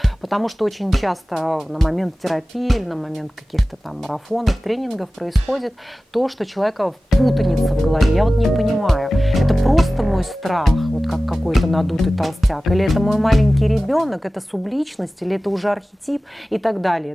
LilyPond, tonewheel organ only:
<<
  \new Staff \with { instrumentName = "Tonewheel organ" } { \time 4/4 \key ges \major \tempo 4 = 68 r1 | r1 | r8 <bes des' ges'>8 r8 <bes des' ges'>8 r8 <bes des' ges'>8 r8 <bes des' ges'>8 | r8 <bes ees' ges'>8 r8 <bes ees' ges'>8 r8 <bes ees' ges'>8 r8 <bes ees' ges'>8 | }
  \new Staff \with { instrumentName = "Tonewheel organ" } { \clef bass \time 4/4 \key ges \major r1 | r1 | r16 <ges, des>16 r16 <ges, des>16 r16 <ges, des>16 r16 <ges, des>16 r16 <ges, des>16 r16 <ges, des>16 r16 <ges, des>16 r16 <ges, des>16 | r16 bes,16 r2 r16 bes,16 r16 bes,16 r16 <ees, bes,>16 | }
>>